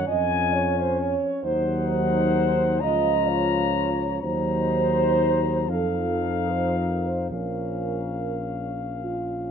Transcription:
0.07 1.15 F2 medium
0.07 1.15 F3 medium
0.07 1.44 C#4 medium
0.07 0.54 D#5 medium
0.07 1.15 G#5 medium
0.54 0.76 C#5 medium
0.78 1.00 C5 medium
1.00 1.44 C#5 medium
1.42 2.83 D#2 medium
1.42 2.77 F#3 medium
1.42 2.78 D#4 medium
1.42 1.87 C5 loud
1.42 2.81 F#5 medium
1.88 2.79 C5 loud
2.80 4.22 C#2 medium
2.80 4.20 F3 medium
2.80 4.04 F4 medium
2.80 3.28 D#5 loud
2.80 4.21 A#5 medium
3.28 4.22 C#5 medium
4.21 5.70 D#2 medium
4.21 5.71 F#3 medium
4.21 5.65 D#4 medium
4.21 5.66 C5 loud
4.21 5.71 A#5 medium
5.68 7.33 F2 medium
5.68 7.30 F3 medium
5.68 7.28 D#4 medium
5.68 6.48 A4 medium
5.68 7.30 F5 medium
6.50 6.76 C5 medium
6.76 7.03 A#4 medium
7.04 7.32 C5 medium
7.30 9.50 A#1 medium
7.30 8.89 F3 soft
7.30 9.50 C#4 soft
7.30 9.00 A#4 medium
7.30 9.50 F5 soft
9.03 9.50 F4 medium

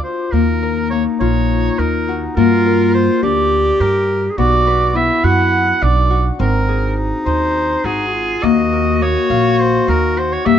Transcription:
0.00 0.33 A#3 medium
0.00 1.85 D4 medium
0.00 1.20 F4 medium
0.00 0.62 A#4 medium
0.00 0.33 C5 medium
0.32 1.05 D#2 medium
0.32 0.92 A#3 medium
0.32 2.32 D#4 medium
0.32 0.90 A#4 medium
0.63 2.65 A#4 medium
0.90 2.37 A#3 medium
0.90 1.04 C#5 medium
1.20 1.68 A#1 medium
1.20 2.14 F4 medium
1.20 1.80 C#5 medium
1.78 2.26 D#2 medium
1.78 3.29 D#4 medium
1.78 2.22 A#4 medium
2.08 3.87 F#4 medium
2.36 3.08 G2 medium
2.36 4.44 A#3 medium
2.36 3.24 F4 loud
2.36 2.90 A#4 medium
2.66 4.44 A#4 medium
2.94 3.21 C5 medium
3.22 3.70 D2 medium
3.22 5.81 D4 medium
3.22 4.32 G4 loud
3.22 3.82 D5 medium
3.80 4.28 G2 medium
3.80 5.30 G4 medium
3.80 4.24 A#4 medium
4.31 4.39 G#4 medium
4.38 5.09 B1 medium
4.38 4.95 B3 medium
4.38 4.97 F#4 loud
4.38 4.97 D5 loud
4.67 6.45 B4 medium
4.95 6.45 B3 medium
4.95 6.12 E4 medium
4.95 5.25 E5 medium
5.24 5.71 F#2 medium
5.24 6.10 F#4 medium
5.24 5.84 F#5 loud
5.81 6.29 B1 medium
5.81 7.33 D4 medium
5.81 6.25 D5 medium
6.10 7.85 F#4 medium
6.39 7.11 G#1 medium
6.39 9.39 C4 medium
6.39 8.03 D#4 medium
6.39 6.94 A#4 medium
6.69 8.96 G#4 medium
7.26 7.74 D#2 medium
7.26 9.87 D#4 medium
7.26 7.86 C5 medium
7.84 8.33 G#1 medium
7.84 9.36 F#4 medium
7.84 8.45 G#4 medium
8.07 8.15 F#4 soft
8.14 8.43 F4 medium
8.43 9.15 D#2 medium
8.43 9.01 A#3 medium
8.43 10.42 F#4 loud
8.43 9.04 D#5 medium
8.73 10.58 A#4 medium
9.01 10.45 A#3 medium
9.01 9.62 C#5 medium
9.30 9.78 A#1 medium
9.30 10.23 F5 medium
9.60 9.89 C5 medium
9.88 10.36 D#2 medium
9.88 10.58 D#4 medium
9.88 10.19 A#4 medium
10.17 10.58 F#4 medium
10.17 10.34 C5 medium
10.32 10.47 C#5 medium
10.46 10.58 G2 medium
10.46 10.58 A#3 medium
10.46 10.58 G4 loud
10.46 10.58 E5 medium

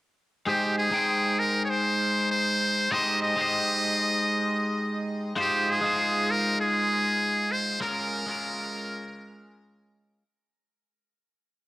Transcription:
0.47 0.89 G#3 medium
0.47 0.90 D#4 medium
0.47 0.90 G4 medium
0.47 0.76 G4 medium
0.47 0.91 C5 loud
0.78 1.41 G#4 medium
0.91 2.88 G#3 medium
0.91 2.88 D#4 medium
0.91 2.89 G5 medium
0.96 2.90 C5 medium
1.39 1.63 A#4 medium
1.65 1.71 C#5 medium
1.70 2.31 C5 medium
2.31 2.93 C5 loud
2.91 3.34 G#3 medium
2.91 3.35 D#4 medium
2.91 3.35 G4 medium
2.91 3.36 C5 loud
2.91 3.22 D#5 loud
3.23 5.03 D#5 loud
3.36 5.33 G#3 medium
3.36 5.33 D#4 medium
3.36 5.34 G4 medium
3.41 5.35 C5 medium
5.36 5.79 G#3 medium
5.36 5.79 D#4 medium
5.36 5.80 F4 medium
5.36 5.80 C5 loud
5.40 5.72 G4 medium
5.70 6.32 G#4 medium
5.81 7.78 G#3 medium
5.81 7.78 D#4 medium
5.81 7.79 F4 medium
5.86 7.80 C5 medium
6.31 6.60 A#4 medium
6.61 7.53 G#4 medium
7.52 7.81 C5 loud
7.80 8.24 G#3 medium
7.80 8.24 C#4 medium
7.80 8.25 F4 medium
7.80 9.62 A#4 loud
7.80 8.25 A#4 loud
8.26 10.23 G#3 medium
8.26 10.23 C#4 medium
8.26 10.24 F4 medium
8.31 10.25 A#4 medium

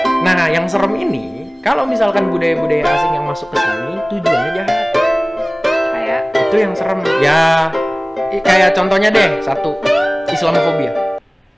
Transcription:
0.04 0.47 C4 medium
0.04 0.46 E4 medium
0.04 0.47 G4 medium
0.04 2.11 G5 medium
0.04 2.11 C6 medium
0.47 0.73 C4 soft
0.47 0.73 E4 soft
0.73 1.88 C4 medium
0.73 1.87 E4 medium
0.73 1.87 G4 medium
1.88 2.13 C4 soft
1.88 2.14 E4 soft
2.14 2.56 C4 medium
2.14 2.56 E4 medium
2.14 2.57 G4 medium
2.14 2.55 B4 medium
2.56 2.83 C4 soft
2.56 2.82 E4 medium
2.56 2.84 B4 medium
2.83 3.27 F4 medium
2.83 3.26 A4 medium
2.83 3.25 C5 medium
2.83 3.51 F5 medium
2.83 3.58 A5 medium
3.26 3.53 F4 soft
3.26 3.54 C5 soft
3.54 3.96 E4 medium
3.54 3.97 F4 medium
3.54 3.97 A4 medium
3.54 3.95 C5 medium
3.54 4.21 C5 medium
3.54 4.25 E5 medium
3.96 4.23 E4 soft
3.96 4.23 F4 soft
3.96 4.24 C5 soft
4.23 4.94 F4 medium
4.23 4.93 A4 medium
4.23 4.95 C5 medium
4.23 4.65 E5 medium
4.23 4.68 G5 loud
4.68 4.93 D5 medium
4.68 4.94 F5 medium
4.94 5.37 E4 medium
4.94 5.37 F4 medium
4.94 5.37 A4 medium
4.94 5.60 C5 medium
4.94 5.36 C5 medium
4.94 5.48 E5 medium
5.37 5.63 E4 soft
5.37 5.64 F4 soft
5.37 5.63 C5 medium
5.48 5.63 D5 medium
5.64 6.07 E4 medium
5.64 6.06 G4 medium
5.64 6.07 A#4 medium
5.64 6.30 C5 medium
5.64 6.05 C5 medium
5.64 6.30 E5 medium
6.06 6.33 E4 soft
6.06 6.33 G4 soft
6.06 6.34 C5 soft
6.34 6.77 E4 medium
6.34 6.76 G4 medium
6.34 6.77 A#4 medium
6.34 7.01 A#4 medium
6.34 6.75 C5 medium
6.34 7.07 D5 medium
6.76 7.02 E4 soft
6.76 7.03 G4 soft
6.76 7.04 C5 medium
7.03 7.72 E4 medium
7.03 7.74 G4 medium
7.03 8.13 G4 medium
7.03 7.72 A#4 medium
7.03 7.73 C5 medium
7.03 8.13 C5 medium
7.73 8.16 E4 medium
7.73 8.16 G4 medium
7.73 8.16 A#4 medium
7.73 8.15 C5 medium
8.16 8.45 E4 soft
8.16 8.44 G4 medium
8.16 8.44 C5 medium
8.44 8.87 D4 medium
8.44 8.86 G4 medium
8.44 8.87 A#4 medium
8.44 9.11 D5 medium
8.44 8.85 D5 medium
8.44 9.17 G5 medium
8.86 9.12 D4 soft
8.86 9.13 G4 soft
8.86 9.13 D5 medium
9.13 9.56 D4 medium
9.13 9.56 G4 medium
9.13 9.56 A#4 medium
9.13 9.81 A#4 medium
9.13 9.54 D5 medium
9.13 9.84 D5 medium
9.55 9.82 D4 soft
9.55 9.83 G4 soft
9.55 9.83 D5 soft
9.83 10.52 D4 medium
9.83 10.53 G4 medium
9.83 10.52 A#4 medium
9.83 10.53 D5 medium
9.83 10.24 D5 medium
9.83 10.28 G5 loud
10.28 10.53 D5 medium
10.28 10.55 F5 medium
10.53 10.96 D4 medium
10.53 10.95 G4 medium
10.53 10.96 A#4 medium
10.53 11.18 A#4 medium
10.53 10.94 D5 medium
10.53 10.66 F5 medium
10.66 11.18 E5 medium
10.95 11.18 D4 soft
10.95 11.18 G4 medium
10.95 11.18 D5 medium

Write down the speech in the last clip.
Nah, yang serem ini, kalau misalkan budaya-budaya asing yang masuk ke sini, tujuannya jahat. Kayak Itu yang serem. Ya, kayak contohnya deh, satu, Islamofobia.